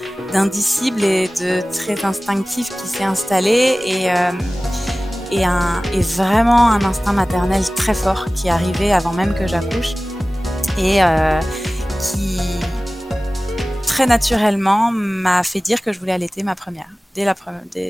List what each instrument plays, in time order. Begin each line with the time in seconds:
Already playing: ambient pad B3 G#4 A#5 D#6, digital synth lead F#4, analog synth pad D#5 A#5 D#6
0.04 clap, ride, shaker
0.17 grand piano B2 D#4 F#4 A#4 B4, snare
0.28 grand piano E3 D#4 F#4 A#4 B4, open hi-hat, ride, shaker
0.42 shaker
0.52 analog synth pad G#4, ride, shaker
0.62 ambient pad E3
0.77 grand piano E3 D#4 E4 G#4 B4, open hi-hat, ride, shaker
0.91 shaker
1.01 grand piano E3 D#4 E4 G#4 B4, clap, ride, shaker
1.15 ambient pad G#5, snare
1.24 snare, open hi-hat, ride, shaker
1.39 snare, shaker
1.49 grand piano E3 D#4 E4 G#4 B4, digital synth lead C#5, ride, shaker
1.73 open hi-hat, ride, shaker
1.87 digital synth lead A#4, shaker
1.98 grand piano D#4 E4 G#4 C#5, digital synth lead G#4, clap, ride, shaker
2.22 analog synth pad B4 F#5 C#6, open hi-hat, ride, shaker
2.36 shaker
2.45 ambient pad F#4, ride, shaker
2.59 ride
2.70 grand piano C#3 C#4 F#4 G#4 C#5, open hi-hat, ride, shaker
2.84 shaker
2.94 grand piano C#3 C#4 F#4 G#4 B4, clap, ride, shaker
3.08 snare
3.18 digital synth lead G#4, ambient pad C#5, open hi-hat, ride, shaker
3.32 digital synth lead G#4, shaker
3.43 grand piano C#3 C#4 F#4 G#4 B4, ride, swell, shaker
3.57 digital synth lead F#4
3.67 grand piano C#3 C#4 F#4 G#4 B4, open hi-hat, ride, shaker
3.81 shaker
3.91 clap, ride, shaker
4.05 grand piano C#3 C#4 F#4 G#4 A#4
4.16 grand piano F#3 C#4 F#4 G#4 C#5, open hi-hat, ride, shaker
4.30 shaker
4.39 ambient pad C#4, analog synth pad F#4 A#4 F6, kick, closed hi-hat, crash, ride, downlifter, shaker
4.53 closed hi-hat, shaker
4.64 fm bass F#1, grand piano F#3 F#4 A#4 C#5 F5, open hi-hat, ride, shaker
4.78 closed hi-hat, shaker
4.88 fm bass F#1, grand piano F#3 F#4 A#4 C#5 F5, kick, snare, clap, closed hi-hat, ride, shaker
5.02 snare, shaker
5.12 open hi-hat, ride, shaker
5.16 ambient pad A#5
5.26 closed hi-hat, shaker
5.36 fm bass F#1, grand piano F#3 F#4 A#4 C#5 F5, digital synth lead C#5, kick, closed hi-hat, ride, shaker
5.50 closed hi-hat, shaker
5.61 open hi-hat, ride, shaker
5.74 digital synth lead A#4, closed hi-hat, shaker
5.85 fm bass F#1, grand piano B3 F#4 A#4 C#5 F#5, digital synth lead G#4, kick, snare, clap, closed hi-hat, ride, shaker
5.99 shaker
6.09 ambient pad B3, analog synth pad D#5 A#5 D#6, open hi-hat, ride, shaker
6.23 ambient pad D#6, closed hi-hat, shaker
6.33 kick, closed hi-hat, ride, shaker
6.47 closed hi-hat, ride, shaker
6.57 fm bass B1, grand piano B3 F#4 A#4 B4 F#5, open hi-hat, ride, shaker
6.71 digital synth lead G#4, closed hi-hat, shaker
6.81 fm bass B1, grand piano B3 F#4 A#4 B4 D#5, kick, snare, clap, closed hi-hat, ride, shaker
6.95 snare, shaker
7.06 snare, open hi-hat, ride, shaker
7.19 kick, closed hi-hat, shaker
7.30 fm bass B1, grand piano B3 F#4 A#4 B4 D#5, digital synth lead F#4, kick, closed hi-hat, ride, shaker
7.44 digital synth lead F#4, closed hi-hat, shaker
7.54 fm bass B1, grand piano B3 F#4 A#4 B4 D#5, open hi-hat, ride, shaker
7.68 digital synth lead F#4, snare, closed hi-hat, shaker
7.78 kick, snare, clap, closed hi-hat, ride, shaker
7.92 fm bass B1, grand piano B3 F#4 A#4 B4 C#5, snare, shaker
8.03 fm bass B1, grand piano F#4 A#4 B4 F#5, open hi-hat, ride, shaker
8.16 closed hi-hat, shaker
8.27 analog synth pad E4 G#4 D#6, kick, closed hi-hat, ride, shaker
8.41 closed hi-hat, shaker
8.51 fm bass E2, grand piano E3 E4 G#4 B4 D#5, open hi-hat, ride, shaker
8.63 ambient pad E4, closed hi-hat, shaker
8.75 fm bass E2, grand piano E3 E4 G#4 B4 D#5, kick, snare, clap, closed hi-hat, ride, shaker
8.89 snare, shaker
8.99 open hi-hat, ride, shaker
9.04 ambient pad G#5
9.13 closed hi-hat, shaker
9.23 fm bass E2, grand piano E3 E4 G#4 B4 D#5, digital synth lead C#5, kick, closed hi-hat, ride, shaker
9.37 closed hi-hat, shaker
9.48 open hi-hat, ride, shaker
9.62 digital synth lead A#4, closed hi-hat, shaker
9.72 fm bass E2, grand piano E4 G#4 B4 E5, digital synth lead G#4, kick, snare, clap, closed hi-hat, ride, shaker
9.86 shaker
9.96 analog synth pad F#4 B4 C#6, open hi-hat, ride, shaker
10.10 closed hi-hat, shaker
10.20 kick, closed hi-hat, ride, shaker
10.34 closed hi-hat, ride, shaker
10.44 fm bass C#2, grand piano C#4 F#4 G#4 B4 D#5, ambient pad F#4, open hi-hat, ride, shaker
10.58 closed hi-hat, shaker
10.69 fm bass C#2, grand piano C#4 F#4 G#4 B4 C#5, kick, snare, clap, closed hi-hat, ride, shaker
10.82 snare, closed hi-hat, shaker
10.92 digital synth lead G#4, ambient pad C#5, snare, open hi-hat, ride, shaker
11.07 digital synth lead G#4, kick, closed hi-hat, shaker
11.17 fm bass C#2, grand piano C#4 F#4 G#4 B4 C#5, kick, closed hi-hat, ride, shaker
11.31 digital synth lead F#4, closed hi-hat, shaker
11.41 fm bass C#2, grand piano C#4 F#4 G#4 B4 C#5, open hi-hat, ride, shaker
11.55 snare, closed hi-hat, shaker
11.65 kick, snare, clap, closed hi-hat, ride, shaker
11.79 fm bass C#2, grand piano C#4 F#4 G#4 B4 C#5, snare, shaker
11.90 fm bass C#2, grand piano F#3 F#4 G#4 B4 D#5, open hi-hat, ride, shaker
12.03 closed hi-hat, shaker
12.14 ambient pad C#4, analog synth pad A#4 F6, kick, closed hi-hat, ride, shaker
12.28 closed hi-hat, shaker
12.38 fm bass F#1, grand piano F#3 F#4 A#4 C#5 F5, open hi-hat, ride, shaker
12.52 closed hi-hat, shaker
12.62 fm bass F#1, grand piano F#3 F#4 A#4 C#5 F5, kick, snare, clap, closed hi-hat, ride, shaker
12.76 snare, shaker
12.86 ambient pad A#5, open hi-hat, ride, shaker
13.00 closed hi-hat, shaker
13.11 fm bass F#1, grand piano F#3 F#4 A#4 C#5 F5, digital synth lead C#5, kick, closed hi-hat, ride, shaker
13.24 closed hi-hat, shaker
13.35 open hi-hat, ride, shaker
13.48 digital synth lead A#4, closed hi-hat, shaker
13.59 fm bass F#1, grand piano B3 F#4 A#4 C#5 F#5, digital synth lead G#4, kick, snare, clap, closed hi-hat, ride, shaker
13.73 shaker
13.83 ambient pad B3, analog synth pad D#5 A#5 D#6, open hi-hat, ride, shaker
13.97 closed hi-hat, shaker
14.07 kick, closed hi-hat, ride, shaker
14.21 closed hi-hat, ride, shaker
14.32 fm bass B1, grand piano B3 F#4 A#4 B4 F#5, open hi-hat, ride, shaker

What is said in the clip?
d'indicible et de très instinctif qui s'est installé et et un et vraiment un instinct maternel très fort qui est arrivé avant même que j'accouche et euh, qui très naturellement m'a fait dire que je voulais allaiter ma première dès la pre-